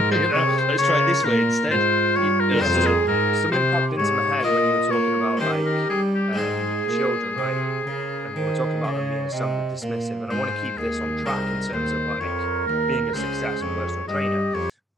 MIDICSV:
0, 0, Header, 1, 5, 480
1, 0, Start_track
1, 0, Key_signature, -4, "major"
1, 0, Tempo, 910470
1, 1381, Time_signature, 4, 2, 24, 8
1, 2344, Tempo, 977199
1, 5224, Tempo, 941915
1, 7460, End_track
2, 0, Start_track
2, 0, Title_t, "Oboe"
2, 0, Program_c, 0, 68
2, 0, Note_on_c, 0, 70, 102
2, 57, Note_off_c, 0, 70, 0
2, 60, Note_on_c, 0, 72, 90
2, 173, Note_off_c, 0, 72, 0
2, 176, Note_on_c, 0, 73, 107
2, 306, Note_on_c, 0, 72, 92
2, 314, Note_off_c, 0, 73, 0
2, 409, Note_off_c, 0, 72, 0
2, 413, Note_on_c, 0, 73, 121
2, 658, Note_on_c, 0, 70, 95
2, 666, Note_off_c, 0, 73, 0
2, 896, Note_off_c, 0, 70, 0
2, 900, Note_on_c, 0, 72, 106
2, 1137, Note_on_c, 0, 73, 100
2, 1144, Note_off_c, 0, 72, 0
2, 1266, Note_on_c, 0, 70, 87
2, 1274, Note_off_c, 0, 73, 0
2, 1382, Note_on_c, 0, 72, 107
2, 1389, Note_off_c, 0, 70, 0
2, 1511, Note_on_c, 0, 68, 92
2, 1519, Note_off_c, 0, 72, 0
2, 1618, Note_off_c, 0, 68, 0
2, 1622, Note_on_c, 0, 70, 92
2, 1853, Note_off_c, 0, 70, 0
2, 1856, Note_on_c, 0, 72, 98
2, 2027, Note_off_c, 0, 72, 0
2, 2098, Note_on_c, 0, 73, 98
2, 2339, Note_off_c, 0, 73, 0
2, 2342, Note_on_c, 0, 75, 105
2, 2572, Note_on_c, 0, 73, 92
2, 2579, Note_off_c, 0, 75, 0
2, 2809, Note_off_c, 0, 73, 0
2, 2812, Note_on_c, 0, 72, 82
2, 2866, Note_off_c, 0, 72, 0
2, 2939, Note_on_c, 0, 70, 72
2, 3053, Note_off_c, 0, 70, 0
2, 3057, Note_on_c, 0, 68, 80
2, 3110, Note_off_c, 0, 68, 0
2, 3179, Note_on_c, 0, 67, 65
2, 3295, Note_on_c, 0, 68, 80
2, 3302, Note_off_c, 0, 67, 0
2, 4743, Note_off_c, 0, 68, 0
2, 5217, Note_on_c, 0, 72, 66
2, 5462, Note_on_c, 0, 68, 65
2, 5470, Note_off_c, 0, 72, 0
2, 5707, Note_on_c, 0, 70, 70
2, 5715, Note_off_c, 0, 68, 0
2, 5946, Note_off_c, 0, 70, 0
2, 5950, Note_on_c, 0, 72, 68
2, 6188, Note_on_c, 0, 73, 77
2, 6195, Note_off_c, 0, 72, 0
2, 6424, Note_off_c, 0, 73, 0
2, 6427, Note_on_c, 0, 70, 61
2, 6666, Note_on_c, 0, 72, 59
2, 6674, Note_off_c, 0, 70, 0
2, 6908, Note_on_c, 0, 73, 68
2, 6916, Note_off_c, 0, 72, 0
2, 7141, Note_off_c, 0, 73, 0
2, 7144, Note_on_c, 0, 75, 71
2, 7382, Note_on_c, 0, 73, 63
2, 7390, Note_off_c, 0, 75, 0
2, 7460, Note_off_c, 0, 73, 0
2, 7460, End_track
3, 0, Start_track
3, 0, Title_t, "Flute"
3, 0, Program_c, 1, 73
3, 0, Note_on_c, 1, 68, 78
3, 421, Note_on_c, 1, 70, 81
3, 429, Note_off_c, 1, 68, 0
3, 759, Note_off_c, 1, 70, 0
3, 897, Note_on_c, 1, 65, 76
3, 1375, Note_on_c, 1, 68, 83
3, 1382, Note_off_c, 1, 65, 0
3, 1842, Note_off_c, 1, 68, 0
3, 1845, Note_on_c, 1, 67, 69
3, 2338, Note_on_c, 1, 65, 72
3, 2346, Note_off_c, 1, 67, 0
3, 2811, Note_on_c, 1, 67, 68
3, 2818, Note_off_c, 1, 65, 0
3, 3284, Note_off_c, 1, 67, 0
3, 3287, Note_on_c, 1, 68, 57
3, 3666, Note_off_c, 1, 68, 0
3, 3776, Note_on_c, 1, 72, 67
3, 3905, Note_on_c, 1, 68, 57
3, 3912, Note_off_c, 1, 72, 0
3, 4025, Note_off_c, 1, 68, 0
3, 4027, Note_on_c, 1, 70, 61
3, 4258, Note_off_c, 1, 70, 0
3, 4261, Note_on_c, 1, 72, 61
3, 4497, Note_off_c, 1, 72, 0
3, 4501, Note_on_c, 1, 73, 70
3, 4738, Note_on_c, 1, 75, 73
3, 4746, Note_off_c, 1, 73, 0
3, 4980, Note_off_c, 1, 75, 0
3, 4983, Note_on_c, 1, 77, 61
3, 5218, Note_off_c, 1, 77, 0
3, 6179, Note_on_c, 1, 70, 64
3, 6667, Note_on_c, 1, 68, 53
3, 6675, Note_off_c, 1, 70, 0
3, 7145, Note_off_c, 1, 68, 0
3, 7148, Note_on_c, 1, 67, 51
3, 7460, Note_off_c, 1, 67, 0
3, 7460, End_track
4, 0, Start_track
4, 0, Title_t, "Harpsichord"
4, 0, Program_c, 2, 6
4, 0, Note_on_c, 2, 44, 55
4, 0, Note_on_c, 2, 58, 50
4, 0, Note_on_c, 2, 65, 56
4, 0, Note_on_c, 2, 70, 52
4, 160, Note_off_c, 2, 44, 0
4, 187, Note_on_c, 2, 48, 61
4, 403, Note_off_c, 2, 48, 0
4, 426, Note_on_c, 2, 49, 60
4, 643, Note_off_c, 2, 49, 0
4, 665, Note_on_c, 2, 46, 60
4, 883, Note_off_c, 2, 46, 0
4, 906, Note_on_c, 2, 44, 64
4, 1122, Note_off_c, 2, 44, 0
4, 1141, Note_on_c, 2, 43, 59
4, 1347, Note_off_c, 2, 58, 0
4, 1350, Note_off_c, 2, 65, 0
4, 1355, Note_off_c, 2, 70, 0
4, 1356, Note_on_c, 2, 60, 56
4, 1359, Note_off_c, 2, 43, 0
4, 1364, Note_on_c, 2, 65, 52
4, 1374, Note_on_c, 2, 68, 54
4, 1383, Note_on_c, 2, 41, 60
4, 1600, Note_off_c, 2, 41, 0
4, 1620, Note_on_c, 2, 44, 61
4, 1837, Note_off_c, 2, 44, 0
4, 1863, Note_on_c, 2, 48, 55
4, 2080, Note_off_c, 2, 48, 0
4, 2107, Note_on_c, 2, 44, 61
4, 2311, Note_off_c, 2, 60, 0
4, 2315, Note_off_c, 2, 65, 0
4, 2320, Note_off_c, 2, 68, 0
4, 2325, Note_on_c, 2, 58, 50
4, 2327, Note_off_c, 2, 44, 0
4, 2334, Note_on_c, 2, 65, 51
4, 2342, Note_on_c, 2, 70, 46
4, 2351, Note_on_c, 2, 46, 58
4, 2561, Note_off_c, 2, 46, 0
4, 2575, Note_off_c, 2, 58, 0
4, 2581, Note_on_c, 2, 58, 52
4, 2794, Note_off_c, 2, 65, 0
4, 2795, Note_off_c, 2, 58, 0
4, 2798, Note_off_c, 2, 70, 0
4, 2798, Note_on_c, 2, 61, 48
4, 2805, Note_on_c, 2, 63, 48
4, 2813, Note_on_c, 2, 67, 44
4, 2820, Note_on_c, 2, 51, 54
4, 3036, Note_off_c, 2, 51, 0
4, 3059, Note_on_c, 2, 55, 49
4, 3269, Note_on_c, 2, 56, 53
4, 3271, Note_off_c, 2, 61, 0
4, 3274, Note_off_c, 2, 63, 0
4, 3277, Note_off_c, 2, 55, 0
4, 3277, Note_on_c, 2, 60, 47
4, 3278, Note_off_c, 2, 67, 0
4, 3282, Note_on_c, 2, 63, 48
4, 3291, Note_on_c, 2, 68, 47
4, 3298, Note_on_c, 2, 44, 46
4, 3515, Note_off_c, 2, 56, 0
4, 3518, Note_off_c, 2, 44, 0
4, 3520, Note_off_c, 2, 60, 0
4, 3522, Note_off_c, 2, 63, 0
4, 3541, Note_on_c, 2, 46, 47
4, 3762, Note_off_c, 2, 46, 0
4, 3785, Note_on_c, 2, 48, 48
4, 4006, Note_off_c, 2, 48, 0
4, 4027, Note_on_c, 2, 49, 48
4, 4247, Note_off_c, 2, 49, 0
4, 4267, Note_on_c, 2, 51, 46
4, 4485, Note_off_c, 2, 51, 0
4, 4504, Note_on_c, 2, 49, 48
4, 4723, Note_off_c, 2, 49, 0
4, 4741, Note_on_c, 2, 48, 45
4, 4964, Note_off_c, 2, 48, 0
4, 4984, Note_on_c, 2, 46, 49
4, 5203, Note_off_c, 2, 68, 0
4, 5204, Note_off_c, 2, 46, 0
4, 5222, Note_on_c, 2, 44, 41
4, 5223, Note_on_c, 2, 56, 44
4, 5444, Note_off_c, 2, 44, 0
4, 5466, Note_on_c, 2, 39, 42
4, 5685, Note_off_c, 2, 39, 0
4, 5690, Note_off_c, 2, 56, 0
4, 5708, Note_on_c, 2, 36, 38
4, 5708, Note_on_c, 2, 60, 36
4, 5709, Note_on_c, 2, 63, 33
4, 5712, Note_on_c, 2, 68, 34
4, 5926, Note_off_c, 2, 36, 0
4, 5950, Note_on_c, 2, 39, 43
4, 6055, Note_off_c, 2, 60, 0
4, 6055, Note_off_c, 2, 63, 0
4, 6057, Note_off_c, 2, 68, 0
4, 6170, Note_off_c, 2, 39, 0
4, 6193, Note_on_c, 2, 41, 43
4, 6413, Note_off_c, 2, 41, 0
4, 6440, Note_on_c, 2, 39, 40
4, 6656, Note_off_c, 2, 39, 0
4, 6676, Note_on_c, 2, 37, 41
4, 6676, Note_on_c, 2, 56, 36
4, 6678, Note_on_c, 2, 61, 38
4, 6680, Note_on_c, 2, 68, 34
4, 6891, Note_off_c, 2, 37, 0
4, 6914, Note_on_c, 2, 41, 36
4, 7016, Note_off_c, 2, 56, 0
4, 7018, Note_off_c, 2, 61, 0
4, 7019, Note_off_c, 2, 68, 0
4, 7129, Note_off_c, 2, 41, 0
4, 7151, Note_on_c, 2, 43, 44
4, 7366, Note_off_c, 2, 43, 0
4, 7385, Note_on_c, 2, 41, 41
4, 7460, Note_off_c, 2, 41, 0
4, 7460, End_track
5, 0, Start_track
5, 0, Title_t, "Cello"
5, 0, Program_c, 3, 42
5, 0, Note_on_c, 3, 44, 81
5, 178, Note_off_c, 3, 44, 0
5, 184, Note_on_c, 3, 48, 72
5, 418, Note_off_c, 3, 48, 0
5, 422, Note_on_c, 3, 49, 82
5, 657, Note_off_c, 3, 49, 0
5, 662, Note_on_c, 3, 46, 79
5, 898, Note_off_c, 3, 46, 0
5, 903, Note_on_c, 3, 44, 74
5, 1144, Note_on_c, 3, 43, 72
5, 1152, Note_off_c, 3, 44, 0
5, 1378, Note_off_c, 3, 43, 0
5, 1381, Note_on_c, 3, 41, 83
5, 1615, Note_off_c, 3, 41, 0
5, 1623, Note_on_c, 3, 44, 80
5, 1855, Note_off_c, 3, 44, 0
5, 1861, Note_on_c, 3, 48, 84
5, 2096, Note_off_c, 3, 48, 0
5, 2103, Note_on_c, 3, 44, 64
5, 2341, Note_off_c, 3, 44, 0
5, 2349, Note_on_c, 3, 46, 71
5, 2575, Note_off_c, 3, 46, 0
5, 2578, Note_on_c, 3, 58, 67
5, 2813, Note_on_c, 3, 51, 62
5, 2820, Note_off_c, 3, 58, 0
5, 3052, Note_off_c, 3, 51, 0
5, 3054, Note_on_c, 3, 55, 60
5, 3289, Note_off_c, 3, 55, 0
5, 3292, Note_on_c, 3, 44, 65
5, 3530, Note_off_c, 3, 44, 0
5, 3536, Note_on_c, 3, 46, 58
5, 3774, Note_off_c, 3, 46, 0
5, 3777, Note_on_c, 3, 48, 68
5, 4016, Note_off_c, 3, 48, 0
5, 4019, Note_on_c, 3, 49, 52
5, 4258, Note_off_c, 3, 49, 0
5, 4263, Note_on_c, 3, 51, 57
5, 4504, Note_on_c, 3, 49, 63
5, 4511, Note_off_c, 3, 51, 0
5, 4742, Note_off_c, 3, 49, 0
5, 4745, Note_on_c, 3, 48, 58
5, 4981, Note_off_c, 3, 48, 0
5, 4984, Note_on_c, 3, 46, 52
5, 5217, Note_off_c, 3, 46, 0
5, 5220, Note_on_c, 3, 44, 55
5, 5446, Note_off_c, 3, 44, 0
5, 5462, Note_on_c, 3, 39, 52
5, 5698, Note_on_c, 3, 36, 57
5, 5706, Note_off_c, 3, 39, 0
5, 5936, Note_off_c, 3, 36, 0
5, 5939, Note_on_c, 3, 39, 54
5, 6180, Note_off_c, 3, 39, 0
5, 6184, Note_on_c, 3, 41, 56
5, 6427, Note_on_c, 3, 39, 52
5, 6434, Note_off_c, 3, 41, 0
5, 6660, Note_off_c, 3, 39, 0
5, 6663, Note_on_c, 3, 37, 50
5, 6900, Note_off_c, 3, 37, 0
5, 6908, Note_on_c, 3, 41, 44
5, 7141, Note_off_c, 3, 41, 0
5, 7145, Note_on_c, 3, 43, 56
5, 7379, Note_off_c, 3, 43, 0
5, 7386, Note_on_c, 3, 41, 52
5, 7460, Note_off_c, 3, 41, 0
5, 7460, End_track
0, 0, End_of_file